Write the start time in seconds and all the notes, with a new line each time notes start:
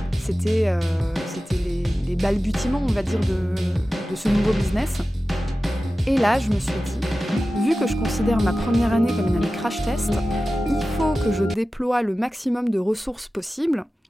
Already playing: F1
0.12 C2, kick, open hi-hat, tambourine
0.31 F2, tambourine
0.47 open hi-hat, tambourine
0.81 F2, open hi-hat, tambourine
1.00 kick, tambourine
1.16 snare, open hi-hat, tambourine
1.34 closed hi-hat, tambourine
1.50 F1, kick, open hi-hat, tambourine
1.69 F1, tambourine
1.85 kick, open hi-hat, tambourine
2.04 tambourine
2.19 open hi-hat, tambourine
2.38 F1, tambourine
2.53 snare, open hi-hat, tambourine
2.88 C2, kick, open hi-hat, tambourine
3.05 F2, snare, tambourine
3.22 kick, open hi-hat, tambourine
3.56 F2, open hi-hat, tambourine
3.75 kick, tambourine
3.91 snare, open hi-hat, tambourine
4.10 tambourine
4.25 F1, snare, open hi-hat, tambourine
4.35 snare, open hi-hat
4.44 F1, snare, open hi-hat, tambourine
4.52 snare, open hi-hat
4.60 kick, open hi-hat, tambourine
4.79 snare, tambourine
4.95 open hi-hat, tambourine
5.14 F1, tambourine
5.29 snare, open hi-hat, tambourine
5.48 closed hi-hat
5.64 C2, snare, open hi-hat, tambourine
5.83 F2, tambourine
5.98 kick, open hi-hat, tambourine
6.17 snare, open hi-hat, tambourine
6.33 C2, tambourine
6.51 kick, open hi-hat, tambourine
6.67 snare, open hi-hat, tambourine
6.86 closed hi-hat, tambourine
7.02 snare, open hi-hat, tambourine
7.11 snare, open hi-hat
7.21 snare, open hi-hat, tambourine
7.28 G#3, snare, open hi-hat
7.35 G#3 C4 D#4 F4 F5 D#6, kick, open hi-hat, tambourine
7.41 G5
7.56 tambourine
7.71 F5, open hi-hat, tambourine
7.89 F1 D#4, tambourine
8.05 snare, open hi-hat, tambourine
8.39 C2 G#4, kick, open hi-hat, tambourine
8.58 F2, snare, tambourine
8.74 kick, open hi-hat, tambourine
8.93 G#4
9.08 F2 D#4, open hi-hat, tambourine
9.27 kick, tambourine
9.41 G#3 C4 D#4 F4, snare, open hi-hat, tambourine
9.46 G4
9.62 tambourine
9.78 F1, open hi-hat, tambourine
9.96 F1, tambourine
10.08 G#3 C4 F4 F6, kick, open hi-hat, tambourine
10.15 D#4 G5
10.30 snare, tambourine
10.46 F5, open hi-hat, tambourine
10.65 F1 D#4, tambourine
10.81 snare, open hi-hat, tambourine
11.00 closed hi-hat
11.15 C2 G#4, kick, open hi-hat, tambourine
11.33 F2, tambourine
11.50 open hi-hat, tambourine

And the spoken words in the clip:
c'était les, balbutiements, on va dire, de ce nouveau business. Et là, je me suis dit, vu que je considère ma première année comme une année crash test, il faut que je déploie le maximum de ressources possibles